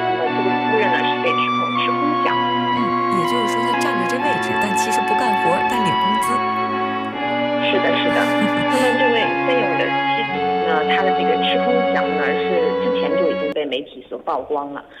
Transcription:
0.00 0.14 A#2 soft
0.00 0.25 E4 soft
0.00 0.25 F#4 soft
0.00 0.28 F#5 medium
0.25 1.14 B2 soft
0.25 0.75 D4 soft
0.25 0.75 F#4 soft
0.25 1.25 A5 medium
0.75 1.25 D4 soft
0.75 1.25 F#4 soft
1.25 2.15 B2 medium
1.25 1.77 D6 medium
1.75 2.76 C#4 soft
1.75 2.75 F4 soft
1.75 2.28 C#6 medium
2.27 3.15 B2 medium
2.27 2.79 B5 medium
2.77 3.73 C#4 soft
2.77 3.72 F4 soft
2.77 3.26 C#6 medium
3.25 4.11 B2 soft
3.25 3.75 B5 medium
3.73 4.22 C#4 soft
3.73 4.21 F4 soft
3.73 4.21 G#5 medium
4.22 5.12 A2 medium
4.22 4.72 C#4 soft
4.22 4.71 F#4 soft
4.22 5.74 A5 medium
4.73 5.72 C#4 soft
4.73 5.72 F#4 soft
5.24 6.12 A2 medium
5.72 6.69 C#4 soft
5.72 6.69 F#4 soft
5.72 6.24 B5 medium
6.22 7.08 A2 medium
6.22 6.71 C#6 medium
6.71 7.18 C#4 soft
6.71 7.18 F#4 soft
7.19 9.23 B2 soft
7.19 9.18 D4 soft
7.19 9.23 G#4 soft
7.19 8.70 D5 medium
8.68 9.23 A5 medium
9.21 10.33 C#3 soft
9.21 10.31 C#4 soft
9.21 9.75 F4 soft
9.21 10.33 G#5 medium
9.76 10.35 G#4 soft
10.33 13.41 F#2 soft
10.33 13.41 C#4 soft
10.33 11.34 A4 soft
10.33 12.53 F#5 medium
11.45 12.04 C#5 soft
12.03 12.58 A4 soft
12.57 13.11 B4 soft
13.11 13.52 C#5 soft

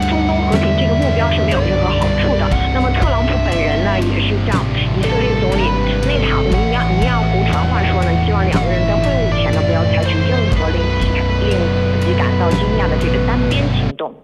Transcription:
0.00 0.48 D2 medium
0.00 0.48 G2 medium
0.00 0.49 G2 medium
0.00 0.49 D3 loud
0.00 0.50 D3 medium
0.00 0.54 G3 loud
0.00 2.46 G3 medium
0.00 0.50 G3 medium
0.00 2.47 D4 medium
0.00 2.47 A4 medium
0.00 0.57 F#5 loud
0.00 ride medium
0.51 1.48 E2 medium
0.51 0.99 G2 loud
0.51 1.00 D3 loud
0.51 1.00 G3 loud
0.51 snare loud
0.51 ride loud
0.55 1.53 E5 loud
1.00 1.50 G2 medium
1.00 1.50 D3 medium
1.00 1.50 G3 loud
1.00 ride medium
1.51 2.47 B0 medium
1.51 1.98 G2 medium
1.51 1.99 D3 medium
1.51 1.99 G3 loud
1.51 2.52 D5 loud
1.51 ride loud
1.99 2.47 G2 medium
1.99 2.48 D3 medium
1.99 2.48 G3 medium
1.99 ride medium
2.03 2.49 G2 medium
2.50 3.47 C1 loud
2.50 2.97 C2 loud
2.50 2.98 G2 loud
2.50 2.99 C3 loud
2.50 6.47 D5 medium
2.50 3.03 F#5 loud
2.50 kick loud
2.50 ride loud
2.54 6.48 C4 medium
2.54 6.48 G4 medium
2.79 snare soft
2.99 3.47 C2 medium
2.99 3.48 G2 medium
2.99 3.48 C3 loud
2.99 kick medium
2.99 ride medium
3.03 3.98 E5 medium
3.48 4.47 G1 medium
3.48 3.97 C2 medium
3.48 3.98 G2 medium
3.48 3.98 C3 medium
3.48 ride loud
3.98 4.48 C2 medium
3.98 4.48 G2 medium
3.98 4.49 C3 medium
3.98 ride medium
4.49 5.47 A1 medium
4.49 4.98 C2 loud
4.49 4.99 G2 loud
4.49 4.99 C3 loud
4.49 ride loud
4.54 snare loud
4.99 5.48 C2 medium
4.99 5.49 G2 loud
4.99 5.49 C3 loud
4.99 ride medium
5.04 5.54 A4 medium
5.50 6.47 G#1 medium
5.50 6.00 C2 medium
5.50 6.00 G2 loud
5.50 6.01 C3 loud
5.50 ride loud
5.55 6.21 B4 loud
6.01 6.48 C2 medium
6.01 6.48 G2 medium
6.01 6.48 C3 loud
6.01 ride medium
6.21 6.49 A4 loud
6.50 7.47 A1 loud
6.50 6.98 A2 loud
6.50 6.99 E3 loud
6.50 10.46 A3 medium
6.50 7.00 A3 loud
6.50 10.46 E4 medium
6.50 13.92 A4 medium
6.50 kick loud
6.50 ride loud
6.54 8.48 F#5 loud
6.80 snare soft
6.99 7.49 A2 medium
6.99 7.50 E3 medium
6.99 7.50 A3 loud
6.99 kick medium
6.99 ride medium
7.50 8.47 E1 medium
7.50 7.99 A2 medium
7.50 7.99 E3 medium
7.50 7.99 A3 medium
7.50 ride loud
8.00 8.49 A2 medium
8.00 8.49 E3 loud
8.00 8.50 A3 medium
8.00 ride medium
8.50 9.47 G1 loud
8.50 9.00 A2 loud
8.50 9.00 E3 loud
8.50 9.00 A3 loud
8.50 ride loud
8.54 9.31 E5 loud
8.54 snare loud
9.01 9.49 A2 medium
9.01 9.50 E3 loud
9.01 9.50 A3 loud
9.01 ride medium
9.32 10.05 D5 loud
9.50 10.47 F#1 medium
9.50 9.98 A2 medium
9.50 9.99 E3 medium
9.50 9.99 A3 loud
9.50 ride loud
9.99 10.47 A2 medium
9.99 10.47 E3 medium
9.99 10.47 A3 medium
9.99 ride medium
10.06 10.50 C5 medium
10.50 11.47 B0 loud
10.50 10.98 B1 loud
10.50 10.98 F#2 loud
10.50 11.00 B2 loud
10.50 13.92 B3 medium
10.50 13.92 F#4 medium
10.50 kick loud
10.50 ride loud
10.57 13.50 B4 loud
10.99 11.49 B1 medium
10.99 11.50 F#2 medium
10.99 11.50 B2 loud
10.99 kick medium
10.99 ride medium
11.50 12.47 F#1 loud
11.50 12.00 B1 medium
11.50 12.00 F#2 medium
11.50 12.01 B2 medium
11.50 ride loud
12.01 12.49 B1 medium
12.01 12.49 F#2 medium
12.01 12.49 B2 medium
12.01 ride medium
12.50 13.47 A1 medium
12.50 13.00 B1 medium
12.50 13.01 F#2 loud
12.50 13.00 B2 loud
12.50 snare loud
12.50 ride loud
13.01 13.51 B1 medium
13.01 13.51 F#2 medium
13.01 13.51 B2 loud
13.01 ride medium
13.51 13.92 G1 medium
13.51 13.92 B1 loud
13.51 13.92 F#2 medium
13.51 13.92 B2 loud
13.51 ride loud

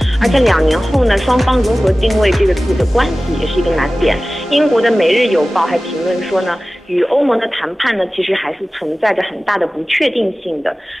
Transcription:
0.00 0.45 A#1 loud
0.00 0.45 A#3 medium
0.00 0.45 C4 medium
0.00 0.45 C#4 medium
0.00 0.45 F4 medium
0.00 2.76 A#4 medium
0.00 0.45 A#4 loud
0.00 0.92 F5 medium
0.00 2.76 C6 medium
0.00 kick loud
0.00 closed hi-hat medium
0.00 cabasa medium
0.13 closed hi-hat soft
0.13 cabasa soft
0.24 finger snap medium
0.24 open hi-hat loud
0.24 cabasa medium
0.36 closed hi-hat soft
0.36 cabasa soft
0.47 0.80 A#1 loud
0.47 0.80 A#3 loud
0.47 0.80 C#4 medium
0.47 0.80 F4 medium
0.47 0.80 C#5 loud
0.47 kick loud
0.47 clap loud
0.47 closed hi-hat medium
0.47 cabasa medium
0.59 closed hi-hat soft
0.59 cabasa soft
0.71 finger snap medium
0.71 open hi-hat loud
0.71 cabasa medium
0.82 0.92 A#1 loud
0.82 0.91 A#3 medium
0.82 0.91 C4 medium
0.82 0.91 C#4 medium
0.82 0.91 F4 medium
0.82 0.91 A#4 loud
0.82 closed hi-hat soft
0.82 cabasa soft
0.94 1.15 C2 loud
0.94 1.12 A#3 medium
0.94 1.12 C4 medium
0.94 1.12 D#4 medium
0.94 1.12 G4 medium
0.94 1.12 A#4 medium
0.94 2.78 D#5 medium
0.94 2.78 G5 medium
0.94 kick loud
0.94 closed hi-hat medium
0.94 cabasa soft
1.06 closed hi-hat soft
1.06 cabasa soft
1.17 1.50 C2 loud
1.17 1.46 A#3 medium
1.17 1.46 C4 medium
1.17 1.46 D#4 medium
1.17 1.46 G4 medium
1.17 1.46 C5 medium
1.17 finger snap medium
1.17 open hi-hat loud
1.17 cabasa medium
1.29 clap soft
1.29 closed hi-hat soft
1.29 cabasa soft
1.40 kick loud
1.40 clap loud
1.40 closed hi-hat medium
1.40 cabasa soft
1.52 1.85 C2 loud
1.52 1.80 A#3 loud
1.52 1.80 C4 medium
1.52 1.80 D#4 medium
1.52 1.80 G4 medium
1.52 1.80 C5 loud
1.52 open hi-hat medium
1.52 cabasa soft
1.64 open hi-hat loud
1.64 cabasa medium
1.75 closed hi-hat soft
1.75 cabasa soft
1.87 2.08 C2 loud
1.87 2.08 A#3 medium
1.87 2.08 C4 medium
1.87 2.08 D#4 medium
1.87 2.08 G4 medium
1.87 2.08 A#4 loud
1.87 kick loud
1.87 closed hi-hat medium
1.87 cabasa soft
1.99 closed hi-hat soft
1.99 cabasa soft
2.10 2.43 C2 loud
2.10 2.28 A#3 loud
2.10 2.28 C4 medium
2.10 2.28 D#4 medium
2.10 2.28 G4 medium
2.10 2.28 A#4 loud
2.10 finger snap medium
2.10 open hi-hat loud
2.10 cabasa medium
2.22 closed hi-hat soft
2.22 cabasa soft
2.33 kick loud
2.33 clap loud
2.33 closed hi-hat medium
2.33 cabasa soft
2.45 2.55 C2 loud
2.45 2.55 A#3 medium
2.45 2.55 C4 medium
2.45 2.55 D#4 medium
2.45 2.55 G4 medium
2.45 2.55 C5 medium
2.45 closed hi-hat soft
2.45 cabasa soft
2.57 2.66 C2 loud
2.57 2.66 A#3 medium
2.57 2.66 C4 medium
2.57 2.66 D#4 medium
2.57 2.66 G4 medium
2.57 2.66 D#5 loud
2.57 finger snap medium
2.57 open hi-hat loud
2.57 cabasa medium
2.68 2.78 C2 loud
2.68 2.78 A#3 medium
2.68 2.78 C4 medium
2.68 2.78 D#4 medium
2.68 2.78 G4 medium
2.68 2.78 D#5 medium
2.68 closed hi-hat soft
2.68 cabasa soft
2.80 4.16 F1 loud
2.80 6.46 F3 medium
2.80 6.46 G#3 medium
2.80 6.46 C4 medium
2.80 6.46 F4 medium
2.80 6.46 G#4 medium
2.80 6.46 C5 loud
2.80 6.45 F5 medium
2.80 kick loud
2.80 crash medium

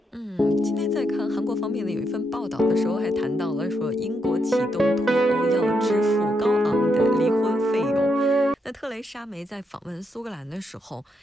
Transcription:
0.39 2.55 G#3 medium
0.39 2.55 C#4 medium
0.39 2.55 E4 medium
0.39 2.55 G#4 medium
2.59 4.21 A3 medium
2.59 4.21 C#4 medium
2.59 4.21 F#4 medium
2.59 4.21 A4 medium
4.24 4.80 A3 medium
4.24 4.78 C#4 soft
4.24 4.80 F#4 soft
4.24 4.80 A4 medium
4.52 4.65 B4 medium
4.80 6.68 G#3 medium
4.80 6.68 C#4 medium
4.80 6.68 E4 medium
4.80 6.68 G#4 medium
4.80 4.92 C#5 loud
5.07 5.58 B4 loud
5.62 5.88 A4 medium
5.90 6.41 G#4 medium
6.45 6.74 G#4 medium
6.72 7.00 G#3 soft
6.72 6.99 C#4 soft
6.72 7.00 E4 soft
6.72 7.00 G#4 medium
6.72 7.29 B4 loud
7.00 8.54 A3 medium
7.00 8.54 C#4 medium
7.00 8.54 F#4 medium
7.00 8.54 A4 medium
7.28 7.84 A4 loud
7.83 8.54 C#5 loud

